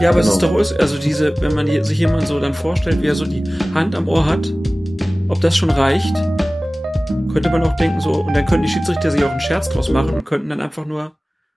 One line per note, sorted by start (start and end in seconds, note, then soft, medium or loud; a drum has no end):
0.00 0.10 F#5 medium
0.10 0.78 D#2 loud
0.10 0.60 F#3 medium
0.10 0.60 G#3 medium
0.10 0.60 C#4 medium
0.10 0.60 F4 medium
0.10 0.47 D#5 loud
0.10 kick loud
0.10 closed hi-hat loud
0.31 closed hi-hat soft
0.44 1.17 C#5 loud
0.44 closed hi-hat medium
0.66 closed hi-hat medium
0.81 1.48 F2 medium
0.81 snare loud
0.81 closed hi-hat medium
1.14 1.51 C5 medium
1.14 closed hi-hat medium
1.36 kick medium
1.36 closed hi-hat medium
1.49 2.18 G#2 loud
1.49 1.69 A#4 medium
1.49 closed hi-hat medium
1.69 1.86 C#5 medium
1.86 closed hi-hat medium
2.05 3.76 D#5 medium
2.05 kick medium
2.05 closed hi-hat soft
2.20 2.87 E2 loud
2.20 snare loud
2.20 closed hi-hat medium
2.56 closed hi-hat medium
2.76 kick medium
2.76 closed hi-hat medium
2.90 3.57 D#2 medium
2.90 4.26 F#3 medium
2.90 4.26 G#3 medium
2.90 4.26 C#4 medium
2.90 4.27 F4 medium
2.90 kick loud
2.90 closed hi-hat loud
3.11 closed hi-hat soft
3.25 closed hi-hat medium
3.45 closed hi-hat medium
3.60 4.27 F#2 medium
3.60 snare loud
3.60 closed hi-hat medium
3.95 closed hi-hat medium
4.16 kick medium
4.16 closed hi-hat medium
4.29 4.97 F2 loud
4.29 5.31 G#3 soft
4.29 5.31 A#3 soft
4.29 5.31 D#4 medium
4.29 5.31 G4 medium
4.29 closed hi-hat medium
4.65 kick medium
4.65 closed hi-hat medium
4.86 closed hi-hat soft
4.99 5.67 F#2 loud
4.99 snare loud
4.99 closed hi-hat medium
5.35 closed hi-hat medium
5.56 closed hi-hat medium
5.69 6.36 F2 loud
5.69 5.93 F5 loud
5.69 kick loud
5.69 closed hi-hat medium
5.89 6.17 G5 medium
5.89 closed hi-hat soft
6.04 6.36 G3 soft
6.04 6.36 G#3 soft
6.04 6.36 A#3 soft
6.04 6.36 D#4 medium
6.04 closed hi-hat medium
6.15 6.40 D#5 medium
6.23 closed hi-hat medium
6.39 7.07 D#2 medium
6.39 6.63 D5 loud
6.39 snare loud
6.39 closed hi-hat medium
6.62 6.86 C5 medium
6.74 closed hi-hat medium
6.84 7.18 D#5 medium
6.94 kick medium
6.94 closed hi-hat medium
7.07 7.76 C2 medium
7.07 7.58 G3 medium
7.07 7.58 G#3 soft
7.07 7.58 A#3 soft
7.07 7.58 D#4 medium
7.07 closed hi-hat medium
7.43 7.80 F5 loud
7.43 closed hi-hat medium
7.64 kick medium
7.64 closed hi-hat soft
7.78 8.46 F#2 loud
7.78 8.01 G5 loud
7.78 snare loud
7.78 closed hi-hat medium
8.03 8.27 G#5 medium
8.14 closed hi-hat medium
8.28 8.51 G5 loud
8.34 kick medium
8.34 closed hi-hat medium
8.49 9.15 F2 loud
8.49 8.81 G3 medium
8.49 8.81 G#3 medium
8.49 8.82 A#3 medium
8.49 8.82 D#4 medium
8.49 8.72 G#5 loud
8.49 kick loud
8.49 closed hi-hat medium
8.68 closed hi-hat soft
8.74 8.97 G5 loud
8.82 closed hi-hat medium
8.96 9.18 D#5 medium
9.03 closed hi-hat medium
9.17 9.85 D#2 loud
9.17 9.44 F5 loud
9.17 snare loud
9.17 closed hi-hat medium
9.39 closed hi-hat soft
9.44 9.65 D5 medium
9.53 closed hi-hat medium
9.67 9.88 C5 medium
9.73 kick medium
9.73 closed hi-hat medium
9.87 10.20 C2 medium
9.87 10.20 G#3 soft
9.87 10.20 A#3 soft
9.87 10.20 D#4 medium
9.87 10.20 G4 medium
9.87 10.11 A#4 medium
9.87 closed hi-hat medium
10.08 closed hi-hat soft
10.13 10.20 D5 medium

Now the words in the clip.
Ja, aber genau. es ist doch, ist- also diese, wenn man sich jemand so dann vorstellt, wie er so die Hand am Ohr hat, ob das schon reicht, könnte man auch denken so, und dann könnten die Schiedsrichter sich auch einen Scherz draus machen und könnten dann einfach nur